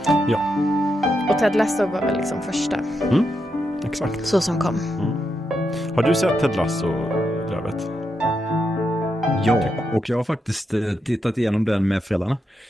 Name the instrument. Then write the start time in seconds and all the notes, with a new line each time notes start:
upright piano
Already playing: G3 G4 C5 G5
0.06 G2 D5 A5
0.56 D3
1.03 B3 G5
1.28 B4 D5 F#5
1.54 D4
2.01 B3 G4 B4 E5
2.53 D4
3.01 B3 G4 B4 D5
3.53 D4
4.03 A2
4.53 E3
5.03 C#3
5.51 C#5
5.55 E3
6.03 A4 C#5 E5
6.07 A2
6.29 A4 D5
6.60 E3
7.11 E4 A4 C#5
7.15 A2
7.71 C#4
8.20 A2 E5 A5
8.50 E3
8.76 A3
9.02 E4
9.23 C#3 E5 G5
9.47 E4 D5 F#5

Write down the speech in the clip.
Ja. Och Ted Lasso var väl liksom första, Exakt. så som kom. Har du sett Ted Lasso, Lövet? Ja, och jag har faktiskt eh, tittat igenom den med föräldrarna.